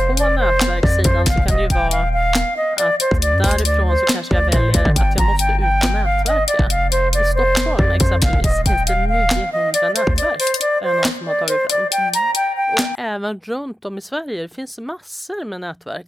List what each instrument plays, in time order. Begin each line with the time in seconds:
Already playing: 808-style bass F1, flute C5
0.17 flute D5, closed hi-hat
0.40 flute C5
0.61 snare, clap, closed hi-hat
0.82 808-style bass F2, flute D5, kick
1.04 808-style bass F2, flute C5, kick, closed hi-hat
1.26 808-style bass F1, flute F5, kick, snare, closed hi-hat
1.37 808-style bass F1, kick
1.48 808-style bass D#1, flute D#5, kick, closed hi-hat
1.70 808-style bass D#1, flute G5, kick, closed hi-hat
1.91 flute F5, closed hi-hat
2.13 flute F5
2.35 snare, clap, closed hi-hat
2.57 flute D#5
2.78 flute D5, closed hi-hat
3.00 flute C5, closed hi-hat
3.11 808-style bass D2, kick
3.22 flute D5, closed hi-hat
3.33 808-style bass F#2
3.44 808-style bass D2, flute C5, kick, closed hi-hat, open hi-hat
3.51 closed hi-hat
3.58 closed hi-hat
3.65 flute D5, closed hi-hat
3.88 flute C5
4.08 snare, clap, closed hi-hat
4.31 808-style bass D2, flute D5, kick
4.52 808-style bass A2, flute C5, kick, closed hi-hat
4.74 808-style bass D2, flute D5, kick, closed hi-hat
4.85 808-style bass D3, kick
4.96 808-style bass G1, flute G5, kick, closed hi-hat
5.18 808-style bass G1, flute A#5, kick, closed hi-hat
5.39 flute G5, closed hi-hat
5.61 flute G5
5.82 snare, clap, closed hi-hat
6.05 flute F5
6.26 flute D#5, closed hi-hat
6.48 flute D5, closed hi-hat
6.59 808-style bass F1, kick
6.70 flute F5, closed hi-hat
6.91 flute C5, closed hi-hat
7.13 flute D5, closed hi-hat
7.35 flute C5
7.56 snare, clap, closed hi-hat
7.78 808-style bass F2, flute D5, kick
8.00 808-style bass F2, flute C5, kick, closed hi-hat
8.22 808-style bass F1, flute F5, kick, snare, closed hi-hat
8.33 808-style bass F1, kick
8.44 808-style bass D#1, flute D#5, kick, closed hi-hat
8.66 808-style bass D#1, flute G5, kick, closed hi-hat
8.87 flute F5, closed hi-hat
9.09 flute F5
9.30 snare, clap, closed hi-hat
9.53 flute D#5
9.73 flute D5, closed hi-hat
9.96 flute C5, closed hi-hat
10.07 808-style bass D2, kick
10.17 flute D5, closed hi-hat
10.39 flute C5, closed hi-hat, open hi-hat
10.47 closed hi-hat
10.54 closed hi-hat
10.61 flute D5, closed hi-hat
10.84 flute C5
11.04 snare, clap, closed hi-hat
11.26 flute D5
11.48 flute C5, closed hi-hat
11.70 flute D5, closed hi-hat
11.92 flute G5, closed hi-hat
12.13 flute A#5, closed hi-hat
12.35 flute G5, closed hi-hat
12.57 flute G5
12.78 snare, clap, closed hi-hat